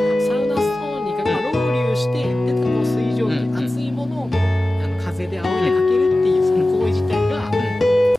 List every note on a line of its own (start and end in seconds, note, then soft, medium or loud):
0.00 1.50 D#3 medium
0.00 1.50 G#3 medium
0.00 0.56 B4 loud
0.57 1.25 G#4 medium
1.25 1.53 A4 medium
1.53 4.32 B2 medium
1.53 4.32 B4 medium
2.23 4.29 F#3 medium
2.65 7.10 A3 soft
2.65 4.29 D#4 soft
4.32 6.79 F#2 medium
4.32 5.43 A4 medium
5.43 7.13 F#3 medium
5.43 7.11 F#4 medium
6.11 7.06 C#3 medium
6.81 7.09 F#2 medium
7.10 8.16 G#2 medium
7.10 7.52 G#4 loud
7.53 7.80 A4 medium
7.81 8.16 B4 loud